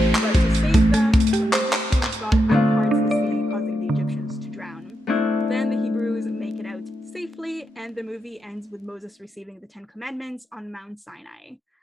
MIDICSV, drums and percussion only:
0, 0, Header, 1, 2, 480
1, 0, Start_track
1, 0, Key_signature, -1, "minor"
1, 0, Tempo, 394737
1, 1141, Time_signature, 4, 2, 24, 8
1, 12911, End_track
2, 0, Start_track
2, 0, Title_t, "Drums"
2, 181, Note_on_c, 9, 39, 116
2, 183, Note_on_c, 9, 42, 69
2, 302, Note_off_c, 9, 39, 0
2, 305, Note_off_c, 9, 42, 0
2, 420, Note_on_c, 9, 36, 86
2, 422, Note_on_c, 9, 42, 75
2, 541, Note_off_c, 9, 36, 0
2, 543, Note_off_c, 9, 42, 0
2, 663, Note_on_c, 9, 42, 78
2, 785, Note_off_c, 9, 42, 0
2, 901, Note_on_c, 9, 36, 92
2, 902, Note_on_c, 9, 42, 80
2, 1022, Note_off_c, 9, 36, 0
2, 1023, Note_off_c, 9, 42, 0
2, 1140, Note_on_c, 9, 42, 87
2, 1262, Note_off_c, 9, 42, 0
2, 1380, Note_on_c, 9, 36, 101
2, 1380, Note_on_c, 9, 42, 48
2, 1461, Note_off_c, 9, 42, 0
2, 1461, Note_on_c, 9, 42, 66
2, 1502, Note_off_c, 9, 36, 0
2, 1541, Note_off_c, 9, 42, 0
2, 1541, Note_on_c, 9, 42, 74
2, 1622, Note_off_c, 9, 42, 0
2, 1622, Note_on_c, 9, 42, 72
2, 1744, Note_off_c, 9, 42, 0
2, 1860, Note_on_c, 9, 39, 94
2, 1860, Note_on_c, 9, 42, 85
2, 1982, Note_off_c, 9, 39, 0
2, 1982, Note_off_c, 9, 42, 0
2, 2101, Note_on_c, 9, 39, 113
2, 2103, Note_on_c, 9, 42, 73
2, 2222, Note_off_c, 9, 39, 0
2, 2225, Note_off_c, 9, 42, 0
2, 2340, Note_on_c, 9, 36, 82
2, 2342, Note_on_c, 9, 42, 77
2, 2462, Note_off_c, 9, 36, 0
2, 2463, Note_off_c, 9, 42, 0
2, 2469, Note_on_c, 9, 39, 65
2, 2584, Note_on_c, 9, 42, 73
2, 2590, Note_off_c, 9, 39, 0
2, 2705, Note_off_c, 9, 42, 0
2, 2821, Note_on_c, 9, 36, 95
2, 2943, Note_off_c, 9, 36, 0
2, 12911, End_track
0, 0, End_of_file